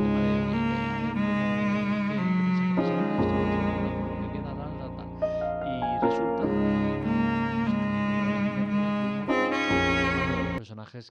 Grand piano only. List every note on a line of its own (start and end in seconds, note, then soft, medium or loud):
0.00 3.14 C#2 soft
0.00 3.14 G#2 soft
0.00 1.46 C#4 soft
0.00 1.46 D#4 soft
0.00 1.47 F4 soft
0.00 1.47 G#4 soft
2.77 3.16 C#4 medium
2.77 3.16 D#4 medium
2.77 3.16 F4 medium
2.77 3.17 G#4 medium
3.18 6.39 A#1 soft
3.18 6.38 F2 soft
3.18 4.73 A#3 medium
3.18 4.73 C#4 soft
3.18 4.73 F4 soft
3.18 4.73 G#4 medium
5.22 5.40 D#5 medium
5.41 5.60 F5 soft
5.61 5.80 F5 medium
5.82 6.39 G#5 soft
6.02 6.41 A#3 medium
6.02 6.40 C#4 medium
6.02 6.41 F4 medium
6.02 6.41 A#4 medium
6.42 9.65 C#2 soft
6.42 9.65 G#2 soft
6.42 7.97 C#4 medium
6.42 7.97 D#4 soft
6.42 7.97 F4 soft
6.42 7.97 G#4 medium
9.28 9.67 C#4 medium
9.28 9.67 D#4 medium
9.28 9.67 F4 medium
9.28 9.68 G#4 medium
9.69 10.58 A#1 soft
9.69 10.58 F2 soft
9.69 10.58 A#3 soft
9.69 10.58 C#4 soft
9.69 10.58 F4 soft
9.69 10.58 G#4 medium